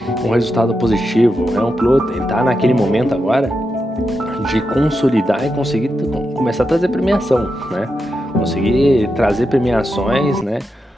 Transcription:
felt piano
0.07 B2 F#5
0.30 A4
0.49 F#3
0.71 F#5
0.92 A3 A5
1.14 F#5
1.37 B3 A4
1.57 D6
1.79 A3 E6
2.00 D6
2.20 F#3 F#5
2.41 A5
2.61 C#3 E5
2.83 A4
3.05 C#4
3.28 E5
3.50 A3 A5
3.74 E5
3.98 B3 A4
4.20 E6
4.44 A3 A5 F#6 A6
4.69 E6
4.91 C#4 E5
5.17 A5
5.41 D3 F#5
5.65 A4
5.89 A3 D4
6.12 F#5
6.37 A3 A5
6.62 F#5
6.88 B3 A4
7.12 D6
7.36 A3 E6
7.62 D6
7.87 D4 F#5
8.13 A5
8.35 E2 F#5
8.58 G3 G4
8.80 B2
9.03 F#5
9.26 G5
9.49 F#5
9.70 G4
9.92 G3 B5
10.12 F#3 C#6
10.34 G3 B5

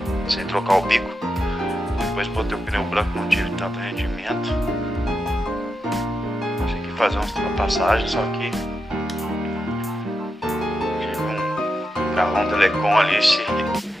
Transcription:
upright piano
Already playing: D#2 G3 C5 C6
0.06 G3 A#3 D#4
0.25 A#4 A#5
0.45 A#2
0.83 G3 A#3 D#4 C5 C6
1.22 F2 A#4 A#5
1.40 G#4 G#5
1.59 F3 A#3 D4 G4 G5
1.98 A#2 G#4 F5 G#5
2.38 F3 A#3 D4
2.76 F2
3.15 F3 A#3 D4
3.52 A#2
3.92 F3 A#3 D4
4.29 A#2 D4 F4 F5
4.48 D#4 D#5
4.67 G#3 A#3 D4 F4 F5
5.07 F2 G#4 G#5
5.26 G#4 G#5
5.46 G#3 A#3 D4 C5 C6
5.84 A#2 D4 A#4 F5 A#5
6.23 G#3 A#3 D4
6.42 G#4 G#5
6.60 F2
6.98 G#3 A#3 D4 A#4 A#5
7.36 D#2 G3 G#4 G#5
7.57 G4 G5
7.75 G3 A#3 D#4 F4 F5
8.13 A#2 G4 D#5 G5
8.52 G3 A#3 D#4
8.90 D#2 G3
9.28 G3 A#3 D#4
9.67 A#2
10.05 G3 A#3 D#4
10.42 D#2 F#3 A4 A5
10.61 G#4 G#5
10.81 F#3 C4 D#4 A4 A5
11.18 D#3 C5 C6
11.38 C5 C6
11.57 F#3 C4 D#4 D#5 D#6
11.95 D#2 F#3 C5 C6
12.16 D5 D6
12.35 F#3 C4 D#4 D#5 D#6
12.53 D5 D6
12.74 D#3 C5 C6
12.91 D5 D6
13.10 F#3 C4 D#4 D#5 D#6
13.29 D5 D6
13.47 D#2 G3 C5 C6
13.66 A#4 A#5

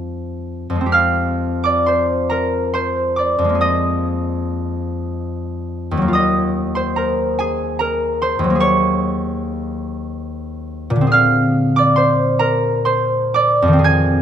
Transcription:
harp
Already playing: F2 G#3 D#4 G4 G#4 C5 D#5 F5 G5
0.70 F2
0.75 G#3
0.81 C4
0.86 G4
0.92 F5 F6
1.64 D5 D6
1.86 C5 C6
2.30 A#4 A#5
2.74 C5 C6
3.16 D5 D6
3.38 F2
3.45 G#3
3.49 A#3
3.55 G#4
3.61 D#5 D#6
5.91 D#2
5.97 F#3
6.02 A#3
6.08 F4
6.13 D#5 D#6
6.75 C5 C6
6.96 A#4 A#5
7.39 G#4 G#5
7.79 A#4 A#5
8.22 C5 C6
8.39 D#2
8.44 F#3
8.50 A#3
8.55 G#4
8.60 C#5 C#6
10.90 A#2
10.96 D3
11.01 C4
11.07 G#4
11.12 F5 F6
11.76 D5 D6
11.96 C5 C6
12.39 A#4 A#5
12.85 C5 C6
13.34 D5 D6
13.62 F2
13.68 D#3
13.73 C4
13.79 G#4
13.84 G#5 G#6

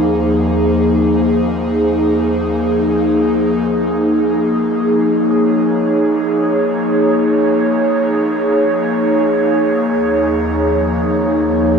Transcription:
analog synth pad
Already playing: D#2 F3 A#3 D#4 G#4 C5
5.06 C#5
9.82 D#2
10.25 F3

